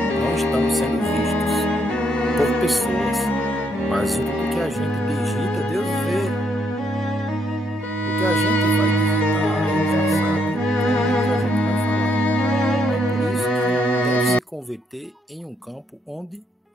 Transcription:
0.00 0.11 G3 medium
0.00 0.55 C#4 medium
0.00 0.12 A#4 loud
0.10 0.91 D#2 medium
0.10 0.55 A#3 medium
0.10 1.00 G4 loud
0.56 1.02 A#3 medium
0.56 1.01 C#4 medium
1.00 1.80 E2 medium
1.00 1.91 G#3 medium
1.00 1.45 D#4 medium
1.00 1.91 G#4 loud
1.46 1.89 D#4 medium
1.89 2.70 D#2 medium
1.89 2.82 B3 medium
1.89 2.82 F#4 loud
2.34 2.79 B3 medium
2.80 3.64 C#2 medium
2.80 3.29 A#3 medium
2.80 3.27 C#4 medium
2.80 3.76 A#4 loud
3.27 3.75 G#3 medium
3.27 3.74 C#4 medium
3.74 4.62 D#2 medium
3.74 4.21 G3 medium
3.74 4.23 C#4 medium
3.74 4.74 G4 medium
4.22 4.72 A#3 medium
4.22 4.73 C#4 medium
4.73 5.64 G#2 medium
4.73 5.64 B3 medium
4.73 5.26 B3 medium
4.73 7.26 G#4 medium
5.27 6.26 B3 medium
5.76 6.65 G#2 medium
5.76 6.28 C#4 medium
6.26 6.79 B3 medium
6.26 7.28 B3 medium
6.77 7.67 G#2 medium
6.77 7.30 C#4 medium
7.28 7.79 B3 medium
7.28 7.79 D#4 medium
7.79 9.68 G#2 medium
7.79 9.63 D#4 medium
7.79 9.22 B4 loud
8.72 10.52 D#3 medium
9.21 9.45 A#4 loud
9.44 9.68 G#4 medium
9.67 10.57 G2 medium
9.67 10.55 D#4 medium
9.67 9.93 A#4 loud
9.91 10.14 C#5 loud
10.12 10.37 B4 loud
10.36 10.57 A#4 medium
10.57 13.41 G#2 medium
10.57 11.45 B3 medium
10.57 11.49 B3 medium
10.57 11.47 G#4 loud
11.46 12.38 G#3 medium
11.46 13.41 B3 medium
11.46 13.39 D#4 loud
12.39 12.90 C#4 medium
12.88 14.31 B3 medium
13.39 14.39 B2 medium
13.39 14.39 F#4 medium
13.39 14.39 D#5 loud
14.30 14.39 F#3 medium

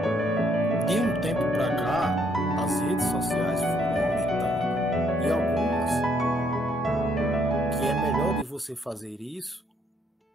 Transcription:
0.03 0.37 A2 medium
0.03 0.21 C#5 medium
0.19 0.37 D5 medium
0.37 0.69 E3 soft
0.37 0.70 A3 soft
0.37 0.70 C#4 soft
0.37 0.55 E5 medium
0.53 0.72 D5 medium
0.71 1.02 E3 soft
0.71 1.02 A3 soft
0.71 1.03 C#4 soft
0.71 0.88 E5 medium
0.87 1.04 C#5 medium
1.03 1.37 B1 medium
1.03 1.37 D5 medium
1.36 1.69 D3 soft
1.36 1.69 D4 medium
1.36 1.69 F#4 medium
1.36 1.54 C#5 medium
1.53 1.71 D5 medium
1.70 2.01 D3 soft
1.70 2.02 D4 soft
1.70 2.02 F#4 soft
1.70 1.88 F#5 medium
1.87 2.04 G#5 medium
2.02 2.35 F#2 medium
2.02 2.19 F#5 medium
2.18 2.35 A5 medium
2.35 2.66 D3 soft
2.35 2.66 D4 soft
2.35 2.66 F#4 medium
2.35 2.52 B5 loud
2.51 2.68 A5 medium
2.68 2.98 D3 soft
2.68 2.98 D4 soft
2.68 2.98 F#4 soft
2.68 3.00 G#5 medium
2.99 3.31 A#1 medium
2.99 3.31 F#5 medium
3.30 3.62 E3 soft
3.30 3.62 C#4 soft
3.30 3.62 F#4 medium
3.30 3.47 D5 medium
3.46 3.64 E5 medium
3.63 3.94 E3 soft
3.63 3.94 C#4 soft
3.63 3.94 F#4 soft
3.63 3.80 F#5 medium
3.79 3.96 E5 medium
3.96 4.29 B1 medium
3.96 4.12 D5 loud
4.12 4.29 E5 medium
4.28 4.60 F#3 soft
4.28 4.60 B3 soft
4.28 4.60 F#4 medium
4.28 4.45 F#5 medium
4.44 4.61 E5 medium
4.61 4.91 F#3 soft
4.61 4.92 B3 soft
4.61 4.92 F#4 soft
4.61 4.78 F#5 medium
4.77 4.93 D5 medium
4.92 5.25 E2 medium
4.92 5.09 E5 medium
5.08 5.25 C#5 medium
5.24 5.55 G#3 medium
5.24 5.55 B3 soft
5.24 5.55 E4 medium
5.24 5.41 D5 medium
5.39 5.57 E5 medium
5.57 5.87 G#3 soft
5.57 5.88 B3 soft
5.57 5.88 E4 soft
5.57 5.74 G#5 medium
5.72 5.89 A5 medium
5.88 6.21 B2 medium
5.88 6.05 G#5 loud
6.04 6.21 B5 medium
6.20 6.51 G#3 soft
6.20 6.51 B3 soft
6.20 6.52 E4 medium
6.20 6.54 C#6 loud
6.53 6.83 G#3 soft
6.53 6.83 B3 soft
6.53 6.84 E4 medium
6.53 6.70 B5 medium
6.69 6.85 G#5 medium
6.85 7.18 D2 medium
6.85 7.18 E5 loud
7.17 7.49 G#3 soft
7.17 7.49 B3 soft
7.17 7.49 E4 medium
7.17 7.34 D5 medium
7.33 7.51 E5 medium
7.51 7.81 G#3 soft
7.51 7.82 B3 soft
7.51 7.82 E4 soft
7.51 7.81 G#5 medium
7.82 8.15 D2 medium
7.82 7.99 G#5 loud
7.98 8.15 A5 medium
8.14 8.42 G#3 medium
8.14 8.42 B3 soft
8.14 8.42 E4 soft
8.14 8.32 B5 medium
8.31 8.42 G#5 medium

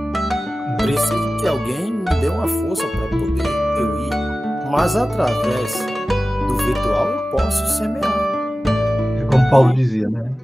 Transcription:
0.00 0.33 D2 medium
0.00 0.12 D4 soft
0.00 0.15 D5 medium
0.13 0.45 G3 medium
0.13 0.30 E5 loud
0.30 0.79 F#5 loud
0.46 0.78 D4 medium
0.78 1.64 A1 medium
0.78 3.41 A3 medium
0.78 0.84 E5 loud
0.96 1.03 D5 medium
1.03 1.09 E5 medium
1.11 1.43 E4 soft
1.11 1.45 D5 medium
1.44 1.76 A4 soft
1.44 2.06 C#5 medium
1.78 2.09 E4 medium
2.07 2.65 E2 medium
2.07 2.43 A4 medium
2.07 2.12 F#5 medium
2.11 2.79 E5 medium
2.44 2.76 E4 medium
2.77 3.10 A4 soft
2.77 3.26 C#5 medium
2.93 3.09 A1 medium
3.11 3.26 B1 medium
3.11 3.44 E4 soft
3.28 3.43 C#2 medium
3.40 3.46 E5 medium
3.44 4.30 D2 medium
3.44 6.04 D3 medium
3.44 4.13 D5 medium
3.77 4.10 A3 soft
4.10 4.43 F#4 soft
4.10 4.79 F#5 medium
4.43 4.76 A3 soft
4.76 5.62 A1 medium
4.76 5.08 F#4 medium
4.76 5.27 E5 medium
5.10 5.41 A4 soft
5.27 5.43 D5 medium
5.42 5.74 A3 medium
5.42 5.50 C#5 medium
5.51 5.56 C#5 medium
5.57 5.64 C#5 medium
5.65 5.72 C#5 medium
5.73 6.07 F#4 medium
5.73 5.79 C#5 medium
5.80 5.87 C#5 medium
5.88 5.94 C#5 medium
5.95 6.03 C#5 medium
6.08 6.92 G1 medium
6.08 6.71 G3 medium
6.08 6.59 B4 loud
6.41 6.72 D4 medium
6.59 6.75 C#5 medium
6.72 7.04 G3 soft
6.72 7.38 D5 medium
7.05 7.36 D4 medium
7.37 8.21 D2 medium
7.37 7.68 G3 medium
7.37 7.98 E5 medium
7.70 8.00 D4 medium
8.01 8.32 G3 medium
8.01 8.47 D5 medium
8.33 8.64 D4 medium
8.65 9.48 A1 loud
8.65 9.29 A3 medium
8.65 9.32 D5 loud
8.99 9.29 E4 medium
9.30 9.60 A3 medium
9.30 9.72 F#5 loud
9.61 9.72 E4 medium

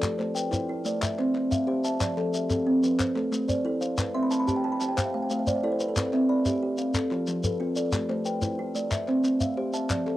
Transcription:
0.00 0.35 A3 medium
0.00 0.36 G4 medium
0.00 0.19 A4 medium
0.00 0.36 D5 medium
0.00 clap medium
0.00 shekere medium
0.18 0.52 A3 medium
0.18 0.68 C5 medium
0.18 clap soft
0.35 0.86 B4 medium
0.35 0.85 G5 medium
0.35 shekere medium
0.51 0.85 E4 medium
0.51 1.02 C5 medium
0.51 clap soft
0.51 shekere medium
0.69 1.02 E4 medium
0.85 1.02 A3 medium
0.85 1.35 D5 medium
0.85 shekere medium
1.02 1.50 E5 medium
1.02 clap medium
1.02 shekere medium
1.19 1.52 C4 medium
1.19 1.67 C5 medium
1.19 clap soft
1.35 1.68 C4 medium
1.35 clap soft
1.51 1.83 E5 medium
1.51 2.01 F5 medium
1.51 shekere medium
1.67 2.01 G4 medium
1.67 2.01 C5 medium
1.84 2.17 E5 medium
1.84 2.34 A5 medium
1.84 shekere medium
2.01 2.34 F3 medium
2.01 2.34 D5 medium
2.01 clap medium
2.01 shekere medium
2.17 2.50 F3 medium
2.17 2.67 A4 medium
2.17 clap soft
2.34 2.83 G4 medium
2.34 2.83 E5 medium
2.34 shekere medium
2.50 2.83 C4 medium
2.50 3.00 A4 medium
2.50 clap soft
2.50 shekere medium
2.67 3.00 C4 medium
2.83 3.00 F3 medium
2.83 3.33 B4 medium
2.83 shekere soft
2.99 3.47 C5 medium
2.99 clap medium
2.99 shekere medium
3.16 3.49 A3 medium
3.16 3.64 A4 medium
3.16 clap soft
3.32 3.65 A3 medium
3.32 clap soft
3.32 shekere medium
3.48 3.80 C5 medium
3.48 3.98 D5 medium
3.48 shekere medium
3.65 3.98 E4 medium
3.65 3.99 A4 medium
3.81 4.15 C5 medium
3.81 4.31 F5 medium
3.81 shekere medium
3.98 4.31 C4 medium
3.98 4.31 B4 medium
3.98 clap medium
3.98 shekere medium
4.14 4.48 C4 medium
4.14 4.64 E5 medium
4.14 4.30 C6 medium
4.23 4.38 B5 medium
4.31 4.46 A5 medium
4.31 4.81 B5 medium
4.31 clap soft
4.31 shekere medium
4.40 4.55 B5 medium
4.48 4.81 G4 medium
4.48 4.63 A5 medium
4.48 shekere medium
4.56 4.72 G5 medium
4.64 4.97 G4 medium
4.64 4.80 A5 medium
4.72 4.88 B5 medium
4.80 4.97 C4 medium
4.80 4.96 A5 medium
4.80 clap soft
4.80 shekere soft
4.89 5.04 G5 medium
4.97 5.46 C5 medium
4.97 5.13 F5 medium
4.97 clap medium
4.97 shekere medium
5.05 5.21 E5 medium
5.14 5.47 A3 medium
5.14 5.29 F5 medium
5.23 5.38 G5 medium
5.30 5.63 A3 medium
5.30 5.46 F5 medium
5.30 shekere soft
5.39 5.54 E5 medium
5.47 5.79 C5 medium
5.47 5.62 D5 medium
5.47 shekere medium
5.55 5.70 E5 medium
5.64 5.96 E4 medium
5.64 5.87 A4 medium
5.64 5.79 D5 medium
5.72 5.87 C5 medium
5.80 5.95 B4 medium
5.80 6.13 C5 medium
5.80 shekere medium
5.89 6.03 A4 medium
5.96 6.29 C4 medium
5.96 6.12 B4 medium
5.96 clap medium
5.96 shekere medium
6.05 6.20 A4 medium
6.13 6.46 C4 medium
6.13 6.62 E5 medium
6.13 clap soft
6.29 6.78 D5 medium
6.29 6.78 B5 medium
6.45 6.79 G4 medium
6.45 6.95 E5 medium
6.45 clap soft
6.45 shekere medium
6.63 6.95 G4 medium
6.78 6.95 C4 medium
6.78 7.28 F5 medium
6.78 shekere medium
6.94 7.43 A4 medium
6.94 clap medium
6.94 shekere medium
7.11 7.44 F3 medium
7.11 7.59 F4 medium
7.11 clap soft
7.27 7.61 F3 medium
7.27 clap soft
7.27 shekere soft
7.44 7.76 A4 medium
7.44 7.93 B4 medium
7.44 shekere medium
7.60 7.93 C4 medium
7.60 7.93 F4 medium
7.76 8.10 A4 medium
7.76 8.26 D5 medium
7.76 shekere medium
7.92 8.26 A3 medium
7.92 8.26 G4 medium
7.92 clap medium
7.92 shekere medium
8.09 8.42 A3 medium
8.09 8.59 C5 medium
8.09 clap soft
8.25 8.75 B4 medium
8.25 8.75 G5 medium
8.25 shekere medium
8.42 8.75 E4 medium
8.42 8.92 C5 medium
8.42 clap soft
8.42 shekere medium
8.59 8.92 E4 medium
8.75 8.91 A3 medium
8.75 9.25 D5 medium
8.75 shekere medium
8.91 9.39 E5 medium
8.91 clap medium
8.91 shekere medium
9.08 9.41 C4 medium
9.08 9.56 C5 medium
9.08 clap soft
9.24 9.57 C4 medium
9.24 clap soft
9.24 shekere medium
9.41 9.72 E5 medium
9.41 9.90 F5 medium
9.41 shekere medium
9.57 9.90 G4 medium
9.57 9.90 C5 medium
9.74 10.07 E5 medium
9.74 10.16 A5 medium
9.74 shekere soft
9.90 10.16 F3 medium
9.90 10.16 D5 medium
9.90 clap medium
9.90 shekere medium
10.06 10.16 F3 medium
10.06 10.16 A4 medium
10.06 clap soft

